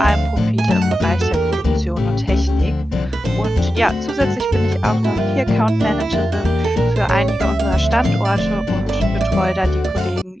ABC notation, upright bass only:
X:1
M:4/4
L:1/8
Q:"Swing" 1/4=188
K:Dm
V:1 name="Upright bass" clef=bass
D,,2 A,,2 ^F,,2 =F,,2 | E,,2 D,,2 A,,,2 ^C,,2 | D,,2 C,,2 A,,,2 E,,2 | D,,2 G,, z ^F,,2 A,,2 |
G,,2 A,,2 D,,2 F,,2 | E,,2 B,,,2 A,,,2 ^C,,2 | D,,2 A,,,2 F,,,2 G,,,2 | A,,,2 E,,2 D,,2 ^F,,2 |]